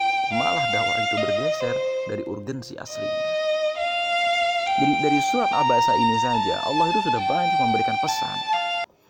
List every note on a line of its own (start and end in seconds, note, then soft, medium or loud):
0.00 0.34 G5 medium
0.33 1.16 F5 medium
1.17 1.61 D#5 medium
1.60 2.03 C5 medium
2.90 3.73 D#5 medium
3.77 4.67 F5 medium
4.66 5.52 G5 medium
5.52 6.34 A#5 medium
6.33 7.19 A5 medium
7.19 8.06 G5 medium
8.07 8.53 A5 medium
8.53 8.84 F5 medium